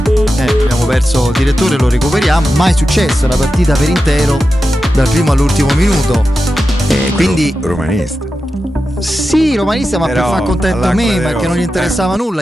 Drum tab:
HH |xxoxxxoxxxoxxxox|xxoxxooxxxoxxxox|xxoxxxoxxxoxxxox|xxoxxooxxxoxxxox|
CP |----xx------x---|----x-------x---|----xx------x---|----x-x-----x---|
SD |----------------|----------------|----------------|------------oo-o|
BD |o---o---o---o---|o---o---o---o---|o---o---o---o---|o---o---o---o---|

HH |----------------|----------------|----------------|
CP |----------------|----------------|----------------|
SD |----------------|----------------|----------------|
BD |----------------|----------------|----------------|